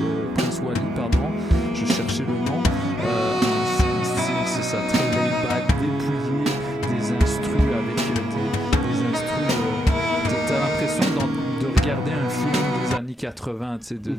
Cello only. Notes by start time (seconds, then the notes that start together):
Already playing: C#4
0.77 G#3
1.15 G#3
1.52 A#3
2.28 B3
2.67 C#4
3.04 F#4
4.18 E4
4.56 D#4
5.71 C#4
6.87 G#3
7.25 G#3
7.62 A#3
8.38 B3
8.75 C#4
9.13 D#4
9.51 B3
9.89 E4
10.27 D#4
11.02 C#4
11.78 B3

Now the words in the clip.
euh, Prince Wally pardon je cherchais le nom euh, un, un style c'est ça très laid back dépouillé des instrus avec euh, des, des instrus euh, T'as l'impression de regarder un film des années 80, tu Mhm.